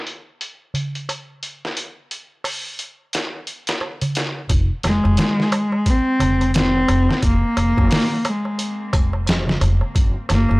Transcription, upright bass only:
0, 0, Header, 1, 2, 480
1, 0, Start_track
1, 0, Tempo, 681818
1, 1245, Time_signature, 4, 2, 24, 8
1, 7460, End_track
2, 0, Start_track
2, 0, Title_t, "Upright bass"
2, 0, Program_c, 0, 32
2, 3166, Note_on_c, 0, 29, 96
2, 3293, Note_off_c, 0, 29, 0
2, 3406, Note_on_c, 0, 29, 86
2, 3532, Note_off_c, 0, 29, 0
2, 3555, Note_on_c, 0, 29, 96
2, 3637, Note_off_c, 0, 29, 0
2, 4370, Note_on_c, 0, 29, 77
2, 4829, Note_off_c, 0, 29, 0
2, 4852, Note_on_c, 0, 29, 89
2, 4975, Note_off_c, 0, 29, 0
2, 5089, Note_on_c, 0, 29, 97
2, 5214, Note_off_c, 0, 29, 0
2, 5329, Note_on_c, 0, 29, 91
2, 5454, Note_off_c, 0, 29, 0
2, 5475, Note_on_c, 0, 29, 104
2, 5557, Note_off_c, 0, 29, 0
2, 6289, Note_on_c, 0, 29, 78
2, 6749, Note_off_c, 0, 29, 0
2, 6767, Note_on_c, 0, 29, 98
2, 6893, Note_off_c, 0, 29, 0
2, 7009, Note_on_c, 0, 30, 98
2, 7134, Note_off_c, 0, 30, 0
2, 7251, Note_on_c, 0, 30, 92
2, 7375, Note_off_c, 0, 30, 0
2, 7397, Note_on_c, 0, 30, 103
2, 7460, Note_off_c, 0, 30, 0
2, 7460, End_track
0, 0, End_of_file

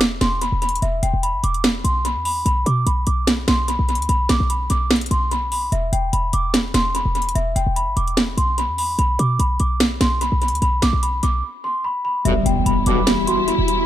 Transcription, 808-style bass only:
0, 0, Header, 1, 2, 480
1, 0, Start_track
1, 0, Key_signature, 1, "minor"
1, 0, Tempo, 408163
1, 969, Time_signature, 4, 2, 24, 8
1, 16292, End_track
2, 0, Start_track
2, 0, Title_t, "808-style bass"
2, 0, Program_c, 0, 38
2, 0, Note_on_c, 0, 28, 102
2, 230, Note_off_c, 0, 28, 0
2, 249, Note_on_c, 0, 28, 106
2, 602, Note_off_c, 0, 28, 0
2, 615, Note_on_c, 0, 28, 104
2, 955, Note_off_c, 0, 28, 0
2, 968, Note_on_c, 0, 28, 116
2, 1199, Note_off_c, 0, 28, 0
2, 1209, Note_on_c, 0, 28, 110
2, 1328, Note_off_c, 0, 28, 0
2, 1335, Note_on_c, 0, 28, 106
2, 1575, Note_on_c, 0, 31, 97
2, 1593, Note_off_c, 0, 28, 0
2, 1683, Note_off_c, 0, 31, 0
2, 1689, Note_on_c, 0, 28, 101
2, 2150, Note_off_c, 0, 28, 0
2, 2169, Note_on_c, 0, 35, 104
2, 2537, Note_on_c, 0, 40, 98
2, 2554, Note_off_c, 0, 35, 0
2, 2872, Note_off_c, 0, 40, 0
2, 2889, Note_on_c, 0, 35, 114
2, 3120, Note_off_c, 0, 35, 0
2, 3130, Note_on_c, 0, 47, 109
2, 3360, Note_off_c, 0, 47, 0
2, 3370, Note_on_c, 0, 35, 111
2, 3600, Note_off_c, 0, 35, 0
2, 3610, Note_on_c, 0, 35, 104
2, 4070, Note_off_c, 0, 35, 0
2, 4090, Note_on_c, 0, 35, 105
2, 4442, Note_off_c, 0, 35, 0
2, 4458, Note_on_c, 0, 35, 105
2, 4698, Note_on_c, 0, 38, 96
2, 4715, Note_off_c, 0, 35, 0
2, 4804, Note_off_c, 0, 38, 0
2, 4810, Note_on_c, 0, 35, 109
2, 5040, Note_off_c, 0, 35, 0
2, 5050, Note_on_c, 0, 35, 106
2, 5172, Note_off_c, 0, 35, 0
2, 5176, Note_on_c, 0, 35, 103
2, 5515, Note_off_c, 0, 35, 0
2, 5529, Note_on_c, 0, 35, 102
2, 5990, Note_off_c, 0, 35, 0
2, 6008, Note_on_c, 0, 35, 107
2, 6700, Note_off_c, 0, 35, 0
2, 6728, Note_on_c, 0, 28, 112
2, 6959, Note_off_c, 0, 28, 0
2, 6969, Note_on_c, 0, 28, 110
2, 7200, Note_off_c, 0, 28, 0
2, 7210, Note_on_c, 0, 28, 107
2, 7440, Note_off_c, 0, 28, 0
2, 7449, Note_on_c, 0, 28, 105
2, 7910, Note_off_c, 0, 28, 0
2, 7929, Note_on_c, 0, 28, 103
2, 8282, Note_off_c, 0, 28, 0
2, 8296, Note_on_c, 0, 28, 101
2, 8635, Note_off_c, 0, 28, 0
2, 8649, Note_on_c, 0, 28, 112
2, 8880, Note_off_c, 0, 28, 0
2, 8889, Note_on_c, 0, 28, 106
2, 9008, Note_off_c, 0, 28, 0
2, 9015, Note_on_c, 0, 28, 111
2, 9255, Note_on_c, 0, 31, 94
2, 9273, Note_off_c, 0, 28, 0
2, 9363, Note_off_c, 0, 31, 0
2, 9369, Note_on_c, 0, 28, 104
2, 9830, Note_off_c, 0, 28, 0
2, 9849, Note_on_c, 0, 35, 106
2, 10216, Note_on_c, 0, 40, 99
2, 10233, Note_off_c, 0, 35, 0
2, 10551, Note_off_c, 0, 40, 0
2, 10568, Note_on_c, 0, 35, 110
2, 10799, Note_off_c, 0, 35, 0
2, 10808, Note_on_c, 0, 47, 108
2, 11039, Note_off_c, 0, 47, 0
2, 11048, Note_on_c, 0, 35, 109
2, 11279, Note_off_c, 0, 35, 0
2, 11289, Note_on_c, 0, 35, 105
2, 11750, Note_off_c, 0, 35, 0
2, 11768, Note_on_c, 0, 35, 104
2, 12121, Note_off_c, 0, 35, 0
2, 12136, Note_on_c, 0, 35, 108
2, 12375, Note_on_c, 0, 38, 101
2, 12393, Note_off_c, 0, 35, 0
2, 12483, Note_off_c, 0, 38, 0
2, 12488, Note_on_c, 0, 35, 114
2, 12719, Note_off_c, 0, 35, 0
2, 12729, Note_on_c, 0, 35, 107
2, 12848, Note_off_c, 0, 35, 0
2, 12855, Note_on_c, 0, 35, 102
2, 13194, Note_off_c, 0, 35, 0
2, 13208, Note_on_c, 0, 35, 105
2, 13439, Note_off_c, 0, 35, 0
2, 14409, Note_on_c, 0, 28, 109
2, 14639, Note_off_c, 0, 28, 0
2, 14649, Note_on_c, 0, 28, 111
2, 14880, Note_off_c, 0, 28, 0
2, 14888, Note_on_c, 0, 28, 115
2, 15119, Note_off_c, 0, 28, 0
2, 15129, Note_on_c, 0, 28, 108
2, 15943, Note_off_c, 0, 28, 0
2, 15977, Note_on_c, 0, 28, 98
2, 16292, Note_off_c, 0, 28, 0
2, 16292, End_track
0, 0, End_of_file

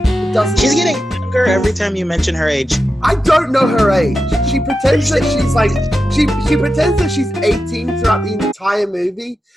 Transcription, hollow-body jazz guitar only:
0, 0, Header, 1, 2, 480
1, 0, Start_track
1, 0, Tempo, 533808
1, 33, Time_signature, 4, 2, 24, 8
1, 7667, End_track
2, 0, Start_track
2, 0, Title_t, "Hollow-body jazz guitar"
2, 0, Program_c, 0, 26
2, 65, Note_on_c, 0, 66, 80
2, 363, Note_off_c, 0, 66, 0
2, 379, Note_on_c, 0, 67, 85
2, 510, Note_on_c, 0, 56, 55
2, 514, Note_off_c, 0, 67, 0
2, 514, Note_on_c, 0, 60, 58
2, 517, Note_on_c, 0, 66, 68
2, 521, Note_on_c, 0, 70, 58
2, 537, Note_off_c, 0, 70, 0
2, 540, Note_on_c, 0, 68, 76
2, 802, Note_off_c, 0, 56, 0
2, 804, Note_off_c, 0, 60, 0
2, 806, Note_off_c, 0, 66, 0
2, 841, Note_off_c, 0, 68, 0
2, 847, Note_on_c, 0, 72, 89
2, 1314, Note_on_c, 0, 56, 59
2, 1316, Note_on_c, 0, 60, 66
2, 1320, Note_off_c, 0, 72, 0
2, 1322, Note_on_c, 0, 66, 66
2, 1324, Note_on_c, 0, 70, 69
2, 1456, Note_off_c, 0, 56, 0
2, 1456, Note_off_c, 0, 60, 0
2, 1459, Note_off_c, 0, 66, 0
2, 1460, Note_off_c, 0, 70, 0
2, 3243, Note_on_c, 0, 51, 61
2, 3249, Note_on_c, 0, 55, 77
2, 3251, Note_on_c, 0, 61, 75
2, 3259, Note_on_c, 0, 65, 72
2, 3740, Note_on_c, 0, 76, 99
2, 3845, Note_off_c, 0, 51, 0
2, 3848, Note_off_c, 0, 55, 0
2, 3849, Note_off_c, 0, 61, 0
2, 3853, Note_off_c, 0, 65, 0
2, 3881, Note_off_c, 0, 76, 0
2, 3905, Note_on_c, 0, 77, 93
2, 4204, Note_off_c, 0, 77, 0
2, 4225, Note_on_c, 0, 79, 105
2, 4363, Note_off_c, 0, 79, 0
2, 4392, Note_on_c, 0, 75, 82
2, 4678, Note_on_c, 0, 55, 63
2, 4679, Note_on_c, 0, 51, 54
2, 4682, Note_on_c, 0, 61, 68
2, 4687, Note_off_c, 0, 75, 0
2, 4688, Note_on_c, 0, 65, 73
2, 4707, Note_on_c, 0, 74, 97
2, 4844, Note_off_c, 0, 74, 0
2, 4870, Note_on_c, 0, 73, 78
2, 5166, Note_off_c, 0, 73, 0
2, 5177, Note_on_c, 0, 75, 102
2, 5283, Note_off_c, 0, 51, 0
2, 5283, Note_off_c, 0, 55, 0
2, 5285, Note_off_c, 0, 61, 0
2, 5287, Note_off_c, 0, 65, 0
2, 5319, Note_off_c, 0, 75, 0
2, 5343, Note_on_c, 0, 72, 93
2, 5643, Note_off_c, 0, 72, 0
2, 5651, Note_on_c, 0, 69, 93
2, 5796, Note_off_c, 0, 69, 0
2, 5825, Note_on_c, 0, 70, 91
2, 6123, Note_off_c, 0, 70, 0
2, 6137, Note_on_c, 0, 68, 87
2, 6279, Note_off_c, 0, 68, 0
2, 6300, Note_on_c, 0, 67, 69
2, 6600, Note_off_c, 0, 67, 0
2, 6620, Note_on_c, 0, 65, 81
2, 6760, Note_off_c, 0, 65, 0
2, 6772, Note_on_c, 0, 64, 77
2, 7076, Note_off_c, 0, 64, 0
2, 7088, Note_on_c, 0, 65, 80
2, 7233, Note_off_c, 0, 65, 0
2, 7257, Note_on_c, 0, 67, 76
2, 7548, Note_on_c, 0, 60, 72
2, 7549, Note_on_c, 0, 53, 65
2, 7554, Note_off_c, 0, 67, 0
2, 7558, Note_on_c, 0, 63, 77
2, 7574, Note_on_c, 0, 68, 92
2, 7667, Note_off_c, 0, 53, 0
2, 7667, Note_off_c, 0, 60, 0
2, 7667, Note_off_c, 0, 63, 0
2, 7667, Note_off_c, 0, 68, 0
2, 7667, End_track
0, 0, End_of_file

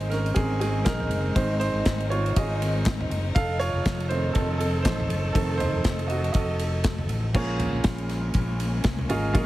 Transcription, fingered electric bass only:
0, 0, Header, 1, 2, 480
1, 0, Start_track
1, 0, Key_signature, -5, "minor"
1, 0, Tempo, 499168
1, 1304, Time_signature, 4, 2, 24, 8
1, 9089, End_track
2, 0, Start_track
2, 0, Title_t, "Fingered electric bass"
2, 0, Program_c, 0, 33
2, 0, Note_on_c, 0, 32, 97
2, 309, Note_off_c, 0, 32, 0
2, 345, Note_on_c, 0, 32, 101
2, 791, Note_off_c, 0, 32, 0
2, 825, Note_on_c, 0, 34, 87
2, 1048, Note_off_c, 0, 34, 0
2, 1056, Note_on_c, 0, 30, 96
2, 1283, Note_off_c, 0, 30, 0
2, 1302, Note_on_c, 0, 32, 106
2, 1651, Note_off_c, 0, 32, 0
2, 1665, Note_on_c, 0, 32, 95
2, 1769, Note_off_c, 0, 32, 0
2, 1786, Note_on_c, 0, 32, 102
2, 2232, Note_off_c, 0, 32, 0
2, 2268, Note_on_c, 0, 32, 97
2, 2951, Note_off_c, 0, 32, 0
2, 2976, Note_on_c, 0, 30, 99
2, 3203, Note_off_c, 0, 30, 0
2, 3224, Note_on_c, 0, 29, 107
2, 3573, Note_off_c, 0, 29, 0
2, 3586, Note_on_c, 0, 29, 93
2, 3690, Note_off_c, 0, 29, 0
2, 3704, Note_on_c, 0, 29, 101
2, 4151, Note_off_c, 0, 29, 0
2, 4184, Note_on_c, 0, 29, 99
2, 4631, Note_off_c, 0, 29, 0
2, 4665, Note_on_c, 0, 33, 91
2, 4888, Note_off_c, 0, 33, 0
2, 4896, Note_on_c, 0, 30, 98
2, 5124, Note_off_c, 0, 30, 0
2, 5144, Note_on_c, 0, 29, 107
2, 5493, Note_off_c, 0, 29, 0
2, 5511, Note_on_c, 0, 29, 91
2, 5613, Note_off_c, 0, 29, 0
2, 5620, Note_on_c, 0, 29, 101
2, 6069, Note_off_c, 0, 29, 0
2, 6103, Note_on_c, 0, 29, 91
2, 6820, Note_off_c, 0, 29, 0
2, 6820, Note_on_c, 0, 33, 97
2, 7046, Note_off_c, 0, 33, 0
2, 7058, Note_on_c, 0, 34, 100
2, 7410, Note_off_c, 0, 34, 0
2, 7430, Note_on_c, 0, 34, 92
2, 7533, Note_off_c, 0, 34, 0
2, 7541, Note_on_c, 0, 34, 107
2, 7990, Note_off_c, 0, 34, 0
2, 8022, Note_on_c, 0, 34, 101
2, 8470, Note_off_c, 0, 34, 0
2, 8503, Note_on_c, 0, 36, 92
2, 8728, Note_off_c, 0, 36, 0
2, 8741, Note_on_c, 0, 32, 95
2, 8966, Note_off_c, 0, 32, 0
2, 8984, Note_on_c, 0, 34, 108
2, 9089, Note_off_c, 0, 34, 0
2, 9089, End_track
0, 0, End_of_file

